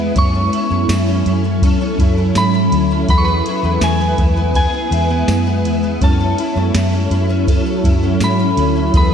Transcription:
Already playing: fingered electric bass E2, ambient pad G#3 B3 E4, twelve-string acoustic guitar B3 E4 G#4, synth bell G#5
0.16 fingered electric bass F#2, ambient pad F#3 C#4 A4 G#5, twelve-string acoustic guitar C#4 A4, synth bell C#6, kick, ride
0.34 twelve-string acoustic guitar C#4
0.53 twelve-string acoustic guitar E4, ride
0.70 fingered electric bass F#2, twelve-string acoustic guitar C#4
0.89 fingered electric bass F#2, twelve-string acoustic guitar E4, snare, ride, tambourine
1.07 twelve-string acoustic guitar C#4
1.26 fingered electric bass F#2, twelve-string acoustic guitar E4, ride
1.44 twelve-string acoustic guitar C#4
1.62 twelve-string acoustic guitar C#4 A4, kick, ride
1.81 twelve-string acoustic guitar C#4
1.99 fingered electric bass F#2, twelve-string acoustic guitar E4, kick, ride
2.17 twelve-string acoustic guitar C#4
2.35 fingered electric bass G#2, twelve-string acoustic guitar E4, synth bell B5, snare, ride, tambourine
2.54 twelve-string acoustic guitar C#4
2.72 fingered electric bass D2, twelve-string acoustic guitar E4, ride
2.91 twelve-string acoustic guitar C#4
3.08 fingered electric bass E2, ambient pad G#3 B3 E4, twelve-string acoustic guitar B3 G#4, synth bell B5, kick, ride
3.18 synth bell C#6
3.25 twelve-string acoustic guitar B3, synth bell B5
3.46 twelve-string acoustic guitar E4, ride
3.63 fingered electric bass E2, twelve-string acoustic guitar B3
3.81 fingered electric bass E2, twelve-string acoustic guitar E4, synth bell G#5, snare, ride, tambourine
4.00 twelve-string acoustic guitar B3
4.18 fingered electric bass E2, twelve-string acoustic guitar E4, kick, ride
4.36 twelve-string acoustic guitar B3
4.54 twelve-string acoustic guitar B3 G#4, synth bell G#5, kick, ride
4.73 twelve-string acoustic guitar B3
4.91 fingered electric bass E2, twelve-string acoustic guitar E4, ride
5.10 twelve-string acoustic guitar B3
5.28 fingered electric bass F#2, twelve-string acoustic guitar E4, snare, ride, tambourine
5.46 twelve-string acoustic guitar B3
5.64 fingered electric bass E2, twelve-string acoustic guitar E4, ride
5.83 twelve-string acoustic guitar B3
6.01 fingered electric bass F#2, ambient pad F#3 C#4 F#4 A4, twelve-string acoustic guitar C#4 A4, synth bell A5, kick, ride
6.20 twelve-string acoustic guitar C#4
6.38 twelve-string acoustic guitar E4, ride
6.56 fingered electric bass F#2, twelve-string acoustic guitar C#4
6.74 fingered electric bass F#2, twelve-string acoustic guitar E4, snare, ride, tambourine
6.93 twelve-string acoustic guitar C#4
7.10 fingered electric bass F#2, twelve-string acoustic guitar E4, ride
7.29 twelve-string acoustic guitar C#4
7.47 twelve-string acoustic guitar C#4 A4, kick, ride
7.66 twelve-string acoustic guitar C#4
7.84 fingered electric bass F#2, twelve-string acoustic guitar E4, kick, ride
8.03 twelve-string acoustic guitar C#4
8.20 fingered electric bass G#2, twelve-string acoustic guitar E4, synth bell B5, snare, ride, tambourine
8.39 twelve-string acoustic guitar C#4
8.57 fingered electric bass D2, twelve-string acoustic guitar E4, ride
8.76 twelve-string acoustic guitar C#4
8.94 fingered electric bass E2, twelve-string acoustic guitar B3 G#4, synth bell B5, kick, ride

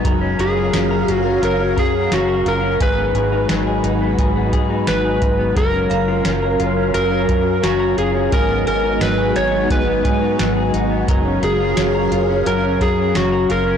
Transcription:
Already playing: clean electric guitar G#2 B3 D#4
0.04 fingered electric bass F#1, clean electric guitar F#3 A#4, string machine F#3 C#4 A#4 F5, kick, closed hi-hat
0.21 clean electric guitar C#4
0.39 fingered electric bass F#1, electric slide guitar G#4, clean electric guitar A#4, closed hi-hat
0.56 clean electric guitar F4
0.73 fingered electric bass F#1, clean electric guitar C#4, snare, closed hi-hat
0.91 clean electric guitar A#4
1.08 fingered electric bass F#1, clean electric guitar F4, closed hi-hat
1.15 electric slide guitar F#4
1.25 clean electric guitar C#4
1.42 fingered electric bass F#1, clean electric guitar F#3 A#4, electric slide guitar A#4, closed hi-hat
1.59 clean electric guitar C#4
1.77 fingered electric bass F#2, electric slide guitar G#4, clean electric guitar A#4, kick, closed hi-hat
2.11 fingered electric bass F#1, clean electric guitar C#4, electric slide guitar F#4, snare, closed hi-hat
2.29 clean electric guitar A#4
2.46 fingered electric bass F#1, clean electric guitar F4, electric slide guitar A#4, closed hi-hat
2.63 clean electric guitar C#4
2.80 fingered electric bass G#1, clean electric guitar G#2 G#4, string machine G#3 D#4 F#4 B4, electric slide guitar B4, kick, closed hi-hat
2.98 clean electric guitar B3
3.15 fingered electric bass G#1, clean electric guitar G#4, closed hi-hat
3.32 clean electric guitar D#4
3.49 fingered electric bass G#1, clean electric guitar F#3, snare, closed hi-hat
3.67 clean electric guitar G#4
3.84 fingered electric bass G#1, clean electric guitar D#4, closed hi-hat
4.01 clean electric guitar B3
4.18 fingered electric bass G#1, clean electric guitar G#2 G#4, kick, closed hi-hat
4.36 clean electric guitar B3
4.53 fingered electric bass G#2, clean electric guitar G#4, kick, closed hi-hat
4.70 clean electric guitar D#4
4.87 fingered electric bass G#1, clean electric guitar F#3, electric slide guitar B4, snare, closed hi-hat
5.05 clean electric guitar G#4
5.22 fingered electric bass G#1, clean electric guitar D#4, kick, closed hi-hat
5.39 clean electric guitar B3
5.56 fingered electric bass F#1, clean electric guitar F#3 A#4, string machine F#3 C#4 A#4 F5, electric slide guitar A#4, kick, closed hi-hat
5.74 clean electric guitar C#4
5.90 fingered electric bass F#1, clean electric guitar A#4, synth bell F5, closed hi-hat
6.08 clean electric guitar F4
6.25 fingered electric bass F#1, clean electric guitar C#4, snare, closed hi-hat
6.42 clean electric guitar A#4
6.60 fingered electric bass F#1, clean electric guitar F4, closed hi-hat
6.77 clean electric guitar C#4
6.94 fingered electric bass F#1, clean electric guitar F#3 A#4, electric slide guitar A#4, closed hi-hat
7.11 clean electric guitar C#4
7.29 fingered electric bass F#2, clean electric guitar A#4, kick, closed hi-hat
7.63 fingered electric bass F#1, clean electric guitar C#4, electric slide guitar F#4, snare, closed hi-hat
7.80 clean electric guitar A#4
7.97 fingered electric bass F#1, clean electric guitar F4, electric slide guitar G#4, closed hi-hat
8.14 clean electric guitar C#4
8.32 fingered electric bass G#1, clean electric guitar G#2 G#4, string machine G#3 B3 D#4 F#4, electric slide guitar A#4, kick, closed hi-hat
8.49 clean electric guitar B3
8.67 fingered electric bass G#1, clean electric guitar G#4, electric slide guitar A#4, closed hi-hat
8.84 clean electric guitar D#4
9.01 fingered electric bass G#1, clean electric guitar F#3, electric slide guitar B4, snare, closed hi-hat
9.18 clean electric guitar G#4
9.35 fingered electric bass G#1, clean electric guitar D#4, electric slide guitar C#5, closed hi-hat
9.52 clean electric guitar B3
9.70 fingered electric bass G#1, clean electric guitar G#2 G#4, electric slide guitar B4, kick, closed hi-hat
9.87 clean electric guitar B3
10.05 fingered electric bass G#2, clean electric guitar G#4, kick, closed hi-hat
10.22 clean electric guitar D#4
10.39 fingered electric bass G#1, clean electric guitar F#3, snare, closed hi-hat
10.57 clean electric guitar G#4
10.74 fingered electric bass G#1, clean electric guitar D#4, closed hi-hat
10.91 clean electric guitar B3
11.08 fingered electric bass F#1, clean electric guitar F#3 A#4, string machine F#3 C#4 A#4 F5, kick, closed hi-hat
11.26 clean electric guitar C#4
11.43 fingered electric bass F#1, electric slide guitar G#4, clean electric guitar A#4, closed hi-hat
11.60 clean electric guitar F4
11.77 fingered electric bass F#1, clean electric guitar C#4, snare, closed hi-hat
11.95 clean electric guitar A#4
12.12 fingered electric bass F#1, clean electric guitar F4, closed hi-hat
12.29 clean electric guitar C#4
12.46 fingered electric bass F#1, clean electric guitar F#3 A#4, electric slide guitar A#4, closed hi-hat
12.64 clean electric guitar C#4
12.81 fingered electric bass F#2, electric slide guitar G#4, clean electric guitar A#4, kick, closed hi-hat
13.15 fingered electric bass F#1, clean electric guitar C#4, electric slide guitar F#4, snare, closed hi-hat
13.32 clean electric guitar A#4
13.49 fingered electric bass F#1, clean electric guitar F4, electric slide guitar A#4, closed hi-hat
13.67 clean electric guitar C#4

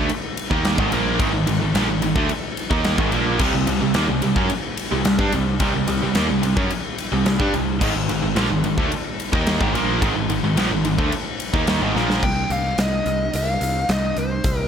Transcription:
0.09 ride
0.37 ride
0.51 picked electric bass D#2, distorted electric guitar D#3 A#3 D#4, kick
0.65 snare, ride
0.78 picked electric bass G#1, distorted electric guitar G#2 D#3, kick
0.92 picked electric bass A#1, distorted electric guitar A#2 F3 A#3, ride
1.19 picked electric bass G#1, distorted electric guitar G#2 D#3, kick, ride
1.33 picked electric bass G#1, distorted electric guitar G#2 D#3
1.46 picked electric bass G#1, distorted electric guitar G#2 D#3, ride
1.61 picked electric bass G#1, distorted electric guitar G#2 D#3
1.75 picked electric bass A#1, distorted electric guitar A#2 F3, snare, ride
1.89 picked electric bass G#1, distorted electric guitar G#2 D#3
2.02 picked electric bass G#1, distorted electric guitar G#2 D#3, ride
2.15 picked electric bass D2, distorted electric guitar D3 A3, kick
2.29 ride
2.57 ride
2.70 picked electric bass D#2, distorted electric guitar D#3 A#3 D#4, kick
2.84 snare, ride
2.97 picked electric bass G#1, distorted electric guitar G#2 D#3, kick
3.12 picked electric bass A#1, distorted electric guitar A#2 F3 A#3, ride
3.39 picked electric bass C2, distorted electric guitar C3 G3, kick, crash
3.54 picked electric bass C2, distorted electric guitar C3 G3
3.67 picked electric bass C2, distorted electric guitar C3 G3, ride
3.81 picked electric bass C2, distorted electric guitar C3 G3
3.94 picked electric bass D#2, distorted electric guitar D#3 A#3, snare, ride
4.09 picked electric bass C2, distorted electric guitar C3 G3
4.22 picked electric bass C2, distorted electric guitar C3 G3, ride
4.36 picked electric bass F#2, distorted electric guitar F#3 C#4, kick
4.50 ride
4.77 ride
4.92 picked electric bass C2, distorted electric guitar C3 G3
5.05 picked electric bass C2, distorted electric guitar C3 G3, snare, ride
5.18 picked electric bass G2, distorted electric guitar G3 D4, kick
5.32 picked electric bass C2, distorted electric guitar C3 G3, ride
5.60 picked electric bass C2, distorted electric guitar C3 G3, kick, ride
5.75 picked electric bass C2, distorted electric guitar C3 G3
5.88 picked electric bass C2, distorted electric guitar C3 G3, ride
6.02 picked electric bass C2, distorted electric guitar C3 G3
6.15 picked electric bass D#2, distorted electric guitar D#3 A#3, snare, ride
6.30 picked electric bass C2, distorted electric guitar C3 G3
6.43 picked electric bass C2, distorted electric guitar C3 G3, ride
6.57 picked electric bass F#2, distorted electric guitar F#3 C#4, kick
6.70 ride
6.98 ride
7.12 picked electric bass C2, distorted electric guitar C3 G3
7.26 picked electric bass C2, distorted electric guitar C3 G3, snare, ride
7.40 picked electric bass G2, distorted electric guitar G3 D4, kick
7.54 picked electric bass C2, distorted electric guitar C3 G3, ride
7.81 picked electric bass G#1, distorted electric guitar G#2 D#3, kick, crash
7.95 picked electric bass G#1, distorted electric guitar G#2 D#3
8.09 picked electric bass G#1, distorted electric guitar G#2 D#3, ride
8.22 picked electric bass G#1, distorted electric guitar G#2 D#3
8.36 picked electric bass A#1, distorted electric guitar A#2 F3, snare, ride
8.50 picked electric bass G#1, distorted electric guitar G#2 D#3
8.64 picked electric bass G#1, distorted electric guitar G#2 D#3, ride
8.78 picked electric bass D2, distorted electric guitar D3 A3, kick
8.92 ride
9.20 ride
9.32 picked electric bass D#2, distorted electric guitar D#3 A#3 D#4, kick
9.47 snare, ride
9.59 picked electric bass G#1, distorted electric guitar G#2 D#3, kick
9.73 picked electric bass A#1, distorted electric guitar A#2 F3 A#3, ride
10.02 picked electric bass G#1, distorted electric guitar G#2 D#3, kick, ride
10.15 picked electric bass G#1, distorted electric guitar G#2 D#3
10.29 picked electric bass G#1, distorted electric guitar G#2 D#3, ride
10.43 picked electric bass G#1, distorted electric guitar G#2 D#3
10.56 picked electric bass A#1, distorted electric guitar A#2 F3, snare, ride
10.71 picked electric bass G#1, distorted electric guitar G#2 D#3
10.84 picked electric bass G#1, distorted electric guitar G#2 D#3, ride
10.98 picked electric bass D2, distorted electric guitar D3 A3, kick
11.12 ride
11.40 ride
11.54 picked electric bass D#2, distorted electric guitar D#3 A#3 D#4, kick
11.67 snare, ride
11.81 picked electric bass G#1, distorted electric guitar G#2 D#3
11.94 picked electric bass A#1, distorted electric guitar A#2 F3 A#3, snare
12.10 snare
12.23 picked electric bass C2, lead electric guitar G5, kick, crash
12.50 picked electric bass C2, lead electric guitar F5, closed hi-hat
12.78 picked electric bass C2, lead electric guitar D#5, snare, closed hi-hat
13.06 picked electric bass C2, closed hi-hat
13.33 picked electric bass C2, lead electric guitar F5, closed hi-hat
13.61 picked electric bass C2, closed hi-hat
13.89 picked electric bass C2, lead electric guitar D#5, snare, closed hi-hat
14.17 picked electric bass C2, lead electric guitar C5, closed hi-hat
14.44 picked electric bass C2, kick, closed hi-hat

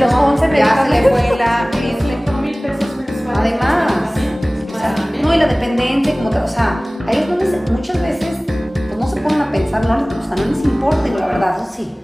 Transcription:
Already playing: analog synth pad D3 D#3 C4 F#4, tine electric piano F#3 D4 D#4 C5, alto saxophone F#4
0.11 slap bass D2, alto saxophone A4, kick, closed hi-hat, tambourine
0.37 kick, closed hi-hat
0.51 slap bass D2, tine electric piano F#3 D4 D#4 C5
0.64 slap bass D2, snare, closed hi-hat, tambourine
0.91 slap bass G1, analog synth pad G3 F4, tine electric piano A3 F4 G4 C5, kick, open hi-hat, tambourine
1.18 kick, closed hi-hat, tambourine
1.45 slap bass A1, closed hi-hat, tambourine
1.59 tine electric piano A3 F4 G4 C5
1.72 slap bass E1, analog synth pad E3 B3 D4 G4, tine electric piano B3 E4 G4 D5, snare, closed hi-hat, tambourine
1.99 slap bass A#1, kick, open hi-hat, tambourine
2.26 slap bass A1, tine electric piano A3 C4 G4 B4, kick, closed hi-hat, tambourine
2.54 closed hi-hat, tambourine
2.68 slap bass A1
2.81 slap bass C2, snare, closed hi-hat, tambourine
3.07 slap bass D2, tine electric piano G3 D4 E4 C5, closed hi-hat, tambourine
3.35 kick, closed hi-hat, tambourine
3.61 slap bass E2, tine electric piano G3 D4 E4 C5, kick, closed hi-hat, tambourine
3.88 slap bass C2, snare, closed hi-hat, tambourine
4.15 slap bass D2, tine electric piano F#3 D4 D#4 C5, kick, closed hi-hat, tambourine
4.42 slap bass D2, kick, closed hi-hat, tambourine
4.69 closed hi-hat, tambourine
4.84 slap bass D2
4.96 slap bass D2, snare, closed hi-hat, tambourine
5.23 slap bass G1, tine electric piano A3 F4 G4 B4, kick, closed hi-hat, tambourine
5.31 tine electric piano C5
5.50 kick, closed hi-hat, tambourine
5.78 slap bass A1, tine electric piano C6, closed hi-hat, tambourine
6.04 slap bass F1, tine electric piano A3 F4 G4 C5 A5, snare, closed hi-hat, tambourine
6.31 slap bass A#1, tine electric piano F5, kick, closed hi-hat, tambourine
6.58 slap bass A1, tine electric piano A3 C4 G4 B4, kick, closed hi-hat, tambourine
6.85 closed hi-hat, tambourine
7.00 slap bass A1
7.12 slap bass C2, snare, closed hi-hat, tambourine
7.40 slap bass D2, tine electric piano G3 D4 E4 C5, closed hi-hat, tambourine
7.67 kick, closed hi-hat
7.94 slap bass E2, tine electric piano G3 D4 E4 C5, kick, closed hi-hat, tambourine
8.21 slap bass C2, snare, closed hi-hat, tambourine
8.48 slap bass D2, tine electric piano F#3 D4 D#4 C5, kick, closed hi-hat, tambourine
8.75 slap bass D2, kick, closed hi-hat, tambourine
9.02 tine electric piano D#4 C5, kick, closed hi-hat, tambourine
9.16 slap bass D2, tine electric piano F#4 D5
9.29 slap bass D2, tine electric piano A4 F#5, snare, closed hi-hat, tambourine
9.42 tine electric piano C5 A5
9.56 slap bass G1, tine electric piano G3 C4 F4 A4, kick, closed hi-hat, tambourine
9.83 kick, closed hi-hat, tambourine
10.10 slap bass A1, tine electric piano F5, closed hi-hat, tambourine
10.37 slap bass F1, tine electric piano G3 C4 F4 A4 A5, snare, closed hi-hat, tambourine
10.64 slap bass A#1, alto saxophone G4, tine electric piano C6, kick, closed hi-hat, tambourine
10.91 slap bass A1, tine electric piano G3 B3 C4 E4 A4, kick, closed hi-hat, crash, tambourine
11.18 alto saxophone D5, closed hi-hat
11.32 slap bass A1, tine electric piano G3 B3 C4 E4 A4

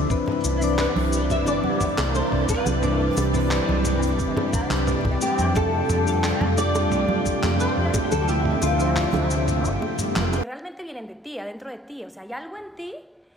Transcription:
Already playing: synth keys F3 D4 E4 D5, string machine D4 E4
0.09 string machine C3 G3 D5, synth keys E3 C4 D4 B4, synth texture G4 G5, kick, shaker
0.28 mid tom, high bongo
0.44 fingered electric bass C2, shaker
0.60 synth keys E3 C4 D4 D5, shaker
0.78 nylon-string guitar B4, clap, mid tom, high bongo, shaker
0.96 fingered electric bass C2, low conga
1.13 shaker
1.30 nylon-string guitar E5, mid tom, shaker
1.46 fingered electric bass G1, nylon-string guitar D5, high bongo, shaker
1.64 low conga
1.81 kick, mid tom, shaker
1.98 fingered electric bass C2, clap, high bongo, high conga, shaker
2.15 nylon-string guitar C5, shaker
2.32 fingered electric bass C2, mid tom
2.49 nylon-string guitar B4, kick, shaker
2.66 fingered electric bass C2, high bongo, low conga, shaker
2.82 synth keys E3 C4 D4 D5, mid tom, high conga, shaker
3.17 fingered electric bass C2, high bongo, shaker
3.32 synth keys E3 C4 D4 B4, mid tom, shaker
3.51 clap, shaker
3.69 fingered electric bass C2, low conga
3.85 mid tom, high bongo, shaker
4.03 shaker
4.19 fingered electric bass G1, kick, shaker
4.37 mid tom, high bongo
4.53 kick, shaker
4.70 fingered electric bass C2, clap, low conga, shaker
4.87 mid tom, shaker
5.05 fingered electric bass C2, kick, high bongo
5.21 nylon-string guitar G4, shaker
5.39 fingered electric bass F2, mid tom, shaker
5.54 synth keys G3 D4 F4 A4, string machine G3 A3 F4, nylon-string guitar A4, kick, high bongo, shaker
5.90 fingered electric bass F2, mid tom, shaker
6.05 synth keys G3 D4 F4 A4, shaker
6.24 clap, high bongo, shaker
6.41 fingered electric bass F2, mid tom, low conga
6.58 nylon-string guitar D5, shaker
6.75 high bongo, shaker
6.92 fingered electric bass C2, mid tom, shaker
7.09 low conga
7.26 kick, shaker
7.43 fingered electric bass F2, clap, mid tom, high bongo, high conga, shaker
7.60 nylon-string guitar C5, shaker
7.78 fingered electric bass F2
7.94 kick, mid tom, high bongo, shaker
8.11 fingered electric bass D2, nylon-string guitar A4, low conga, shaker
8.27 synth keys F3 D4 E4 E5, string machine F3 E5, nylon-string guitar G4, high conga, shaker
8.45 mid tom
8.62 fingered electric bass D2, nylon-string guitar F4, high bongo, shaker
8.78 synth keys F3 D4 C5 E5, shaker
8.96 clap, mid tom, shaker
9.13 fingered electric bass D2, high bongo, low conga
9.31 shaker
9.48 mid tom, shaker
9.65 fingered electric bass G1, string machine D3 G3 B3 F4, shaker
9.82 high bongo, high conga
9.99 mid tom, shaker
10.16 fingered electric bass F1, clap, low conga, shaker
10.33 high bongo, shaker

